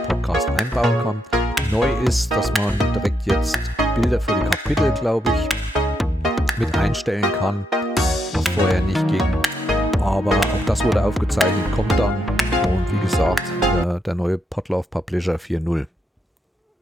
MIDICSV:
0, 0, Header, 1, 5, 480
1, 0, Start_track
1, 0, Tempo, 491803
1, 96, Time_signature, 4, 2, 24, 8
1, 13503, End_track
2, 0, Start_track
2, 0, Title_t, "Synth stab"
2, 0, Program_c, 0, 62
2, 332, Note_on_c, 0, 58, 83
2, 334, Note_on_c, 0, 65, 76
2, 336, Note_on_c, 0, 68, 76
2, 337, Note_on_c, 0, 73, 97
2, 576, Note_off_c, 0, 58, 0
2, 577, Note_off_c, 0, 65, 0
2, 578, Note_off_c, 0, 68, 0
2, 578, Note_off_c, 0, 73, 0
2, 813, Note_on_c, 0, 58, 84
2, 815, Note_on_c, 0, 65, 78
2, 817, Note_on_c, 0, 68, 79
2, 818, Note_on_c, 0, 73, 94
2, 1056, Note_off_c, 0, 58, 0
2, 1057, Note_off_c, 0, 65, 0
2, 1058, Note_off_c, 0, 68, 0
2, 1059, Note_off_c, 0, 73, 0
2, 1294, Note_on_c, 0, 58, 95
2, 1295, Note_on_c, 0, 65, 83
2, 1296, Note_on_c, 0, 68, 85
2, 1299, Note_on_c, 0, 70, 106
2, 1537, Note_off_c, 0, 58, 0
2, 1537, Note_off_c, 0, 65, 0
2, 1538, Note_off_c, 0, 68, 0
2, 1539, Note_off_c, 0, 70, 0
2, 1772, Note_on_c, 0, 58, 81
2, 1773, Note_on_c, 0, 65, 75
2, 1775, Note_on_c, 0, 68, 72
2, 1776, Note_on_c, 0, 73, 89
2, 2013, Note_off_c, 0, 58, 0
2, 2014, Note_off_c, 0, 65, 0
2, 2015, Note_off_c, 0, 68, 0
2, 2016, Note_off_c, 0, 73, 0
2, 2252, Note_on_c, 0, 58, 86
2, 2254, Note_on_c, 0, 63, 80
2, 2256, Note_on_c, 0, 67, 79
2, 2258, Note_on_c, 0, 75, 91
2, 2496, Note_off_c, 0, 58, 0
2, 2497, Note_off_c, 0, 63, 0
2, 2498, Note_off_c, 0, 67, 0
2, 2499, Note_off_c, 0, 75, 0
2, 2733, Note_on_c, 0, 58, 84
2, 2735, Note_on_c, 0, 63, 82
2, 2737, Note_on_c, 0, 67, 78
2, 2738, Note_on_c, 0, 75, 98
2, 2976, Note_off_c, 0, 58, 0
2, 2977, Note_off_c, 0, 63, 0
2, 2978, Note_off_c, 0, 67, 0
2, 2979, Note_off_c, 0, 75, 0
2, 3215, Note_on_c, 0, 58, 93
2, 3217, Note_on_c, 0, 63, 88
2, 3218, Note_on_c, 0, 67, 87
2, 3220, Note_on_c, 0, 75, 100
2, 3457, Note_off_c, 0, 58, 0
2, 3458, Note_off_c, 0, 63, 0
2, 3459, Note_off_c, 0, 67, 0
2, 3460, Note_off_c, 0, 75, 0
2, 3695, Note_on_c, 0, 61, 87
2, 3697, Note_on_c, 0, 63, 80
2, 3699, Note_on_c, 0, 68, 82
2, 3700, Note_on_c, 0, 75, 96
2, 4085, Note_off_c, 0, 61, 0
2, 4086, Note_off_c, 0, 63, 0
2, 4087, Note_off_c, 0, 68, 0
2, 4087, Note_off_c, 0, 75, 0
2, 4176, Note_on_c, 0, 61, 82
2, 4177, Note_on_c, 0, 63, 80
2, 4179, Note_on_c, 0, 68, 79
2, 4181, Note_on_c, 0, 75, 96
2, 4418, Note_off_c, 0, 61, 0
2, 4418, Note_off_c, 0, 63, 0
2, 4419, Note_off_c, 0, 68, 0
2, 4420, Note_off_c, 0, 75, 0
2, 4655, Note_on_c, 0, 61, 89
2, 4656, Note_on_c, 0, 63, 76
2, 4658, Note_on_c, 0, 68, 82
2, 4660, Note_on_c, 0, 75, 99
2, 4897, Note_off_c, 0, 61, 0
2, 4898, Note_off_c, 0, 63, 0
2, 4899, Note_off_c, 0, 68, 0
2, 4900, Note_off_c, 0, 75, 0
2, 5134, Note_on_c, 0, 61, 96
2, 5136, Note_on_c, 0, 63, 86
2, 5138, Note_on_c, 0, 68, 88
2, 5139, Note_on_c, 0, 75, 105
2, 5377, Note_off_c, 0, 61, 0
2, 5378, Note_off_c, 0, 63, 0
2, 5379, Note_off_c, 0, 68, 0
2, 5379, Note_off_c, 0, 75, 0
2, 5613, Note_on_c, 0, 61, 80
2, 5615, Note_on_c, 0, 63, 72
2, 5617, Note_on_c, 0, 68, 76
2, 5618, Note_on_c, 0, 75, 89
2, 5854, Note_off_c, 0, 61, 0
2, 5855, Note_off_c, 0, 63, 0
2, 5856, Note_off_c, 0, 68, 0
2, 5856, Note_off_c, 0, 75, 0
2, 6095, Note_on_c, 0, 58, 85
2, 6096, Note_on_c, 0, 65, 80
2, 6098, Note_on_c, 0, 67, 78
2, 6100, Note_on_c, 0, 75, 95
2, 6337, Note_off_c, 0, 58, 0
2, 6338, Note_off_c, 0, 65, 0
2, 6339, Note_off_c, 0, 67, 0
2, 6340, Note_off_c, 0, 75, 0
2, 6573, Note_on_c, 0, 58, 82
2, 6575, Note_on_c, 0, 65, 83
2, 6577, Note_on_c, 0, 67, 82
2, 6579, Note_on_c, 0, 75, 97
2, 6816, Note_off_c, 0, 58, 0
2, 6817, Note_off_c, 0, 65, 0
2, 6818, Note_off_c, 0, 67, 0
2, 6819, Note_off_c, 0, 75, 0
2, 7054, Note_on_c, 0, 58, 93
2, 7056, Note_on_c, 0, 65, 85
2, 7058, Note_on_c, 0, 67, 85
2, 7058, Note_on_c, 0, 75, 103
2, 7297, Note_off_c, 0, 58, 0
2, 7298, Note_off_c, 0, 65, 0
2, 7299, Note_off_c, 0, 67, 0
2, 7299, Note_off_c, 0, 75, 0
2, 7534, Note_on_c, 0, 58, 78
2, 7535, Note_on_c, 0, 65, 76
2, 7538, Note_on_c, 0, 67, 76
2, 7539, Note_on_c, 0, 75, 85
2, 7764, Note_off_c, 0, 58, 0
2, 7775, Note_off_c, 0, 65, 0
2, 7776, Note_on_c, 0, 58, 91
2, 7777, Note_off_c, 0, 67, 0
2, 7777, Note_off_c, 0, 75, 0
2, 7777, Note_on_c, 0, 63, 85
2, 7778, Note_on_c, 0, 66, 83
2, 7780, Note_on_c, 0, 73, 105
2, 8082, Note_off_c, 0, 58, 0
2, 8083, Note_off_c, 0, 63, 0
2, 8083, Note_off_c, 0, 66, 0
2, 8084, Note_off_c, 0, 73, 0
2, 8383, Note_on_c, 0, 58, 90
2, 8385, Note_on_c, 0, 63, 84
2, 8386, Note_on_c, 0, 66, 84
2, 8388, Note_on_c, 0, 73, 102
2, 8681, Note_off_c, 0, 58, 0
2, 8683, Note_off_c, 0, 63, 0
2, 8683, Note_off_c, 0, 66, 0
2, 8684, Note_off_c, 0, 73, 0
2, 8974, Note_on_c, 0, 58, 85
2, 8976, Note_on_c, 0, 63, 74
2, 8977, Note_on_c, 0, 66, 76
2, 8979, Note_on_c, 0, 73, 94
2, 9217, Note_off_c, 0, 58, 0
2, 9218, Note_off_c, 0, 63, 0
2, 9218, Note_off_c, 0, 66, 0
2, 9219, Note_off_c, 0, 73, 0
2, 9453, Note_on_c, 0, 58, 87
2, 9455, Note_on_c, 0, 63, 85
2, 9456, Note_on_c, 0, 68, 81
2, 9458, Note_on_c, 0, 75, 96
2, 9934, Note_off_c, 0, 58, 0
2, 9935, Note_off_c, 0, 63, 0
2, 9936, Note_off_c, 0, 68, 0
2, 9936, Note_off_c, 0, 75, 0
2, 10060, Note_on_c, 0, 58, 93
2, 10063, Note_on_c, 0, 63, 84
2, 10064, Note_on_c, 0, 68, 86
2, 10066, Note_on_c, 0, 75, 97
2, 10303, Note_off_c, 0, 58, 0
2, 10304, Note_off_c, 0, 63, 0
2, 10305, Note_off_c, 0, 68, 0
2, 10306, Note_off_c, 0, 75, 0
2, 10541, Note_on_c, 0, 58, 82
2, 10543, Note_on_c, 0, 63, 78
2, 10544, Note_on_c, 0, 68, 74
2, 10546, Note_on_c, 0, 75, 92
2, 10840, Note_off_c, 0, 58, 0
2, 10841, Note_off_c, 0, 63, 0
2, 10842, Note_off_c, 0, 68, 0
2, 10843, Note_off_c, 0, 75, 0
2, 11133, Note_on_c, 0, 58, 86
2, 11134, Note_on_c, 0, 63, 79
2, 11136, Note_on_c, 0, 68, 78
2, 11138, Note_on_c, 0, 75, 98
2, 11376, Note_off_c, 0, 58, 0
2, 11377, Note_off_c, 0, 63, 0
2, 11378, Note_off_c, 0, 68, 0
2, 11379, Note_off_c, 0, 75, 0
2, 11612, Note_on_c, 0, 60, 96
2, 11613, Note_on_c, 0, 65, 84
2, 11614, Note_on_c, 0, 68, 86
2, 11616, Note_on_c, 0, 77, 104
2, 11920, Note_off_c, 0, 60, 0
2, 11920, Note_off_c, 0, 65, 0
2, 11921, Note_off_c, 0, 68, 0
2, 11922, Note_off_c, 0, 77, 0
2, 12220, Note_on_c, 0, 60, 92
2, 12222, Note_on_c, 0, 65, 86
2, 12224, Note_on_c, 0, 68, 84
2, 12226, Note_on_c, 0, 77, 100
2, 12520, Note_off_c, 0, 60, 0
2, 12521, Note_off_c, 0, 65, 0
2, 12522, Note_off_c, 0, 68, 0
2, 12523, Note_off_c, 0, 77, 0
2, 12813, Note_on_c, 0, 60, 84
2, 12814, Note_on_c, 0, 65, 76
2, 12816, Note_on_c, 0, 68, 78
2, 12818, Note_on_c, 0, 77, 94
2, 13056, Note_off_c, 0, 60, 0
2, 13057, Note_off_c, 0, 65, 0
2, 13058, Note_off_c, 0, 68, 0
2, 13059, Note_off_c, 0, 77, 0
2, 13292, Note_on_c, 0, 60, 91
2, 13293, Note_on_c, 0, 65, 87
2, 13294, Note_on_c, 0, 68, 86
2, 13297, Note_on_c, 0, 77, 109
2, 13503, Note_off_c, 0, 60, 0
2, 13503, Note_off_c, 0, 65, 0
2, 13503, Note_off_c, 0, 68, 0
2, 13503, Note_off_c, 0, 77, 0
2, 13503, End_track
3, 0, Start_track
3, 0, Title_t, "Analog synth pad"
3, 0, Program_c, 1, 89
3, 7772, Note_on_c, 1, 58, 78
3, 7773, Note_on_c, 1, 49, 80
3, 7773, Note_on_c, 1, 54, 75
3, 7773, Note_on_c, 1, 63, 92
3, 9437, Note_off_c, 1, 49, 0
3, 9437, Note_off_c, 1, 54, 0
3, 9437, Note_off_c, 1, 58, 0
3, 9454, Note_on_c, 1, 46, 84
3, 9454, Note_on_c, 1, 51, 73
3, 9455, Note_on_c, 1, 56, 71
3, 11576, Note_off_c, 1, 63, 0
3, 11593, Note_off_c, 1, 46, 0
3, 11593, Note_off_c, 1, 51, 0
3, 11613, Note_on_c, 1, 53, 76
3, 11614, Note_on_c, 1, 65, 95
3, 11615, Note_on_c, 1, 48, 83
3, 13503, Note_off_c, 1, 48, 0
3, 13503, Note_off_c, 1, 53, 0
3, 13503, Note_off_c, 1, 56, 0
3, 13503, Note_off_c, 1, 65, 0
3, 13503, End_track
4, 0, Start_track
4, 0, Title_t, "FM bass"
4, 0, Program_c, 2, 39
4, 96, Note_on_c, 2, 34, 117
4, 371, Note_off_c, 2, 34, 0
4, 463, Note_on_c, 2, 37, 90
4, 548, Note_off_c, 2, 37, 0
4, 703, Note_on_c, 2, 34, 93
4, 788, Note_off_c, 2, 34, 0
4, 816, Note_on_c, 2, 46, 98
4, 996, Note_off_c, 2, 46, 0
4, 1297, Note_on_c, 2, 34, 93
4, 1476, Note_off_c, 2, 34, 0
4, 1537, Note_on_c, 2, 37, 96
4, 1716, Note_off_c, 2, 37, 0
4, 1777, Note_on_c, 2, 32, 86
4, 1956, Note_off_c, 2, 32, 0
4, 2016, Note_on_c, 2, 34, 108
4, 2291, Note_off_c, 2, 34, 0
4, 2384, Note_on_c, 2, 34, 92
4, 2468, Note_off_c, 2, 34, 0
4, 2623, Note_on_c, 2, 34, 98
4, 2707, Note_off_c, 2, 34, 0
4, 2738, Note_on_c, 2, 46, 99
4, 2917, Note_off_c, 2, 46, 0
4, 3217, Note_on_c, 2, 34, 94
4, 3396, Note_off_c, 2, 34, 0
4, 3454, Note_on_c, 2, 34, 90
4, 3634, Note_off_c, 2, 34, 0
4, 3696, Note_on_c, 2, 32, 96
4, 4151, Note_off_c, 2, 32, 0
4, 4302, Note_on_c, 2, 34, 92
4, 4387, Note_off_c, 2, 34, 0
4, 4543, Note_on_c, 2, 32, 99
4, 4627, Note_off_c, 2, 32, 0
4, 4659, Note_on_c, 2, 44, 108
4, 4837, Note_off_c, 2, 44, 0
4, 5136, Note_on_c, 2, 39, 92
4, 5316, Note_off_c, 2, 39, 0
4, 5377, Note_on_c, 2, 32, 95
4, 5556, Note_off_c, 2, 32, 0
4, 5616, Note_on_c, 2, 37, 93
4, 5796, Note_off_c, 2, 37, 0
4, 5856, Note_on_c, 2, 39, 119
4, 6131, Note_off_c, 2, 39, 0
4, 6222, Note_on_c, 2, 37, 97
4, 6307, Note_off_c, 2, 37, 0
4, 6464, Note_on_c, 2, 39, 99
4, 6548, Note_off_c, 2, 39, 0
4, 6577, Note_on_c, 2, 51, 97
4, 6757, Note_off_c, 2, 51, 0
4, 7777, Note_on_c, 2, 39, 113
4, 7956, Note_off_c, 2, 39, 0
4, 8143, Note_on_c, 2, 39, 100
4, 8227, Note_off_c, 2, 39, 0
4, 8256, Note_on_c, 2, 41, 97
4, 8436, Note_off_c, 2, 41, 0
4, 8498, Note_on_c, 2, 39, 91
4, 8677, Note_off_c, 2, 39, 0
4, 8736, Note_on_c, 2, 51, 109
4, 8916, Note_off_c, 2, 51, 0
4, 9103, Note_on_c, 2, 39, 90
4, 9187, Note_off_c, 2, 39, 0
4, 9456, Note_on_c, 2, 32, 95
4, 9635, Note_off_c, 2, 32, 0
4, 9696, Note_on_c, 2, 32, 112
4, 9876, Note_off_c, 2, 32, 0
4, 10061, Note_on_c, 2, 32, 101
4, 10146, Note_off_c, 2, 32, 0
4, 10174, Note_on_c, 2, 34, 90
4, 10355, Note_off_c, 2, 34, 0
4, 10416, Note_on_c, 2, 32, 97
4, 10596, Note_off_c, 2, 32, 0
4, 10658, Note_on_c, 2, 44, 106
4, 10837, Note_off_c, 2, 44, 0
4, 11021, Note_on_c, 2, 37, 92
4, 11106, Note_off_c, 2, 37, 0
4, 11374, Note_on_c, 2, 30, 89
4, 11554, Note_off_c, 2, 30, 0
4, 11615, Note_on_c, 2, 32, 118
4, 11795, Note_off_c, 2, 32, 0
4, 11982, Note_on_c, 2, 32, 106
4, 12066, Note_off_c, 2, 32, 0
4, 12094, Note_on_c, 2, 34, 92
4, 12274, Note_off_c, 2, 34, 0
4, 12337, Note_on_c, 2, 32, 89
4, 12572, Note_on_c, 2, 44, 110
4, 12587, Note_off_c, 2, 32, 0
4, 12753, Note_off_c, 2, 44, 0
4, 12941, Note_on_c, 2, 32, 97
4, 13026, Note_off_c, 2, 32, 0
4, 13294, Note_on_c, 2, 30, 78
4, 13475, Note_off_c, 2, 30, 0
4, 13503, End_track
5, 0, Start_track
5, 0, Title_t, "Drums"
5, 575, Note_on_c, 9, 26, 112
5, 672, Note_off_c, 9, 26, 0
5, 1535, Note_on_c, 9, 26, 113
5, 1633, Note_off_c, 9, 26, 0
5, 2016, Note_on_c, 9, 36, 119
5, 2114, Note_off_c, 9, 36, 0
5, 2494, Note_on_c, 9, 26, 113
5, 2592, Note_off_c, 9, 26, 0
5, 2738, Note_on_c, 9, 36, 83
5, 2835, Note_off_c, 9, 36, 0
5, 2979, Note_on_c, 9, 36, 95
5, 3077, Note_off_c, 9, 36, 0
5, 3217, Note_on_c, 9, 36, 92
5, 3314, Note_off_c, 9, 36, 0
5, 3457, Note_on_c, 9, 26, 115
5, 3554, Note_off_c, 9, 26, 0
5, 3937, Note_on_c, 9, 36, 113
5, 4035, Note_off_c, 9, 36, 0
5, 4417, Note_on_c, 9, 26, 117
5, 4514, Note_off_c, 9, 26, 0
5, 4658, Note_on_c, 9, 36, 88
5, 4756, Note_off_c, 9, 36, 0
5, 5136, Note_on_c, 9, 36, 89
5, 5234, Note_off_c, 9, 36, 0
5, 5375, Note_on_c, 9, 26, 114
5, 5472, Note_off_c, 9, 26, 0
5, 5857, Note_on_c, 9, 36, 115
5, 5954, Note_off_c, 9, 36, 0
5, 6223, Note_on_c, 9, 36, 89
5, 6320, Note_off_c, 9, 36, 0
5, 6335, Note_on_c, 9, 26, 112
5, 6433, Note_off_c, 9, 26, 0
5, 6578, Note_on_c, 9, 36, 87
5, 6675, Note_off_c, 9, 36, 0
5, 7775, Note_on_c, 9, 49, 96
5, 7777, Note_on_c, 9, 36, 114
5, 7873, Note_off_c, 9, 49, 0
5, 7874, Note_off_c, 9, 36, 0
5, 8255, Note_on_c, 9, 26, 112
5, 8353, Note_off_c, 9, 26, 0
5, 8498, Note_on_c, 9, 36, 85
5, 8595, Note_off_c, 9, 36, 0
5, 8976, Note_on_c, 9, 36, 94
5, 9073, Note_off_c, 9, 36, 0
5, 9215, Note_on_c, 9, 26, 116
5, 9313, Note_off_c, 9, 26, 0
5, 9696, Note_on_c, 9, 36, 118
5, 9794, Note_off_c, 9, 36, 0
5, 10175, Note_on_c, 9, 26, 115
5, 10272, Note_off_c, 9, 26, 0
5, 10417, Note_on_c, 9, 36, 86
5, 10514, Note_off_c, 9, 36, 0
5, 10658, Note_on_c, 9, 36, 100
5, 10756, Note_off_c, 9, 36, 0
5, 10895, Note_on_c, 9, 36, 90
5, 10993, Note_off_c, 9, 36, 0
5, 11135, Note_on_c, 9, 26, 117
5, 11232, Note_off_c, 9, 26, 0
5, 11615, Note_on_c, 9, 36, 121
5, 11713, Note_off_c, 9, 36, 0
5, 12095, Note_on_c, 9, 26, 119
5, 12193, Note_off_c, 9, 26, 0
5, 12337, Note_on_c, 9, 36, 87
5, 12434, Note_off_c, 9, 36, 0
5, 12815, Note_on_c, 9, 36, 98
5, 12912, Note_off_c, 9, 36, 0
5, 13054, Note_on_c, 9, 26, 122
5, 13152, Note_off_c, 9, 26, 0
5, 13503, End_track
0, 0, End_of_file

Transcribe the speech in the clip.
Podcast einbauen kann. Neu ist, dass man direkt jetzt Bilder für die Kapitel, glaube ich, mit einstellen kann, was vorher nicht ging. Aber auch das wurde aufgezeichnet, kommt dann. Und wie gesagt, äh, der neue Podlove Publisher 4.0.